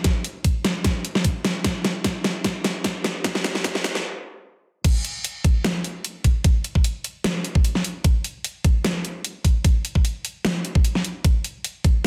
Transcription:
0.04 kick medium
0.04 snare medium
0.04 closed hi-hat medium
0.24 closed hi-hat medium
0.44 kick medium
0.44 closed hi-hat medium
0.65 snare medium
0.65 closed hi-hat medium
0.84 kick loud
0.84 snare medium
0.84 closed hi-hat medium
1.05 closed hi-hat medium
1.15 snare medium
1.24 kick medium
1.24 closed hi-hat medium
1.45 snare medium
1.45 closed hi-hat medium
1.64 kick loud
1.64 snare medium
1.64 closed hi-hat medium
1.85 snare medium
1.85 closed hi-hat medium
2.04 kick loud
2.04 snare medium
2.04 closed hi-hat medium
2.24 snare medium
2.24 closed hi-hat medium
2.44 kick loud
2.44 snare medium
2.44 closed hi-hat medium
2.64 snare medium
2.64 closed hi-hat medium
2.84 kick loud
2.84 snare medium
2.84 closed hi-hat medium
3.04 snare medium
3.04 closed hi-hat medium
3.24 kick loud
3.24 snare medium
3.24 closed hi-hat medium
3.35 snare medium
3.44 snare medium
3.44 closed hi-hat medium
3.55 snare medium
3.64 kick loud
3.64 snare loud
3.64 closed hi-hat medium
3.75 snare medium
3.84 snare loud
3.84 closed hi-hat medium
3.95 snare medium
4.84 kick loud
4.84 closed hi-hat medium
4.84 crash loud
5.05 closed hi-hat medium
5.24 closed hi-hat medium
5.44 kick loud
5.44 closed hi-hat medium
5.64 snare loud
5.64 closed hi-hat medium
5.84 closed hi-hat medium
6.04 closed hi-hat medium
6.24 kick medium
6.24 closed hi-hat medium
6.44 kick loud
6.44 closed hi-hat medium
6.64 closed hi-hat medium
6.75 kick medium
6.84 closed hi-hat medium
7.04 closed hi-hat medium
7.24 snare loud
7.24 closed hi-hat medium
7.45 closed hi-hat medium
7.55 kick loud
7.64 closed hi-hat medium
7.75 snare soft
7.84 closed hi-hat medium
8.04 kick loud
8.04 closed hi-hat medium
8.24 closed hi-hat medium
8.44 closed hi-hat medium
8.64 kick loud
8.64 closed hi-hat medium
8.85 snare loud
8.85 closed hi-hat medium
9.05 closed hi-hat medium
9.25 closed hi-hat medium
9.44 kick medium
9.44 closed hi-hat medium
9.64 kick loud
9.64 closed hi-hat medium
9.85 closed hi-hat medium
9.95 kick medium
10.05 closed hi-hat medium
10.25 closed hi-hat medium
10.45 snare loud
10.45 closed hi-hat medium
10.65 closed hi-hat medium
10.75 kick loud
10.85 closed hi-hat medium
10.95 snare soft
11.04 closed hi-hat medium
11.24 kick loud
11.24 closed hi-hat medium
11.44 closed hi-hat soft
11.64 closed hi-hat medium
11.84 kick loud
11.84 closed hi-hat medium

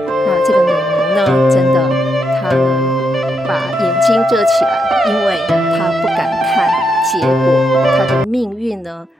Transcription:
0.00 0.98 D3 medium
0.00 0.69 D5 medium
0.00 1.45 E5 soft
0.00 1.14 G5 medium
0.08 0.52 C5 medium
0.08 0.68 C5 medium
0.12 0.71 C5 medium
0.53 1.29 C5 medium
0.67 0.97 D5 medium
0.67 0.98 D5 medium
0.67 1.32 D5 medium
0.98 1.30 D5 medium
0.98 1.90 D5 medium
1.26 2.49 C3 medium
1.26 1.92 C5 medium
1.26 1.74 C5 medium
1.30 1.92 C5 medium
1.75 2.52 C5 medium
1.91 2.22 D5 medium
1.91 3.44 D5 medium
1.91 2.24 D5 medium
2.21 2.44 E5 medium
2.21 2.43 E5 medium
2.44 2.53 D5 soft
2.50 4.32 C3 medium
2.50 3.13 C5 medium
2.50 3.15 C5 medium
2.50 2.99 C5 medium
2.99 5.63 C5 soft
3.14 3.24 D5 medium
3.23 3.30 E5 medium
3.29 3.39 D5 medium
3.37 3.47 E5 medium
3.44 3.71 D5 medium
3.44 4.90 D5 medium
3.44 3.75 D5 medium
3.72 4.19 E5 medium
3.72 4.31 E5 medium
4.17 4.34 G5 medium
4.31 5.49 E5 medium
4.31 4.64 E5 medium
4.31 4.62 E5 medium
4.61 4.81 G5 medium
4.61 4.93 G5 medium
4.82 4.91 E5 soft
4.90 5.46 D5 medium
4.90 5.34 D5 medium
4.90 5.50 D5 medium
5.34 7.80 D5 medium
5.47 7.23 E3 medium
5.47 6.03 E5 medium
5.47 6.09 E5 medium
5.47 7.74 E5 medium
6.07 6.16 G5 medium
6.15 6.26 A5 medium
6.25 6.34 G5 medium
6.32 6.42 A5 medium
6.32 6.66 A5 medium
6.37 6.67 G5 medium
6.37 6.70 G5 medium
6.41 8.24 G5 medium
6.65 6.79 A5 medium
6.65 6.77 A5 medium
6.65 6.75 A5 medium
6.74 6.84 C6 medium
6.78 8.24 A5 medium
6.78 7.07 A5 medium
6.83 7.11 A5 medium
7.22 8.07 C3 medium
7.22 8.10 C5 medium
7.22 7.78 C5 medium
7.27 7.86 C5 medium
7.74 8.24 E5 soft
7.82 8.13 D5 medium
7.82 8.24 D5 medium
7.82 8.03 D5 medium
8.03 8.15 D5 medium
8.08 8.24 C3 medium
8.08 8.19 C5 medium
8.08 8.24 C5 medium
8.14 8.24 C5 medium
8.19 8.24 C5 soft

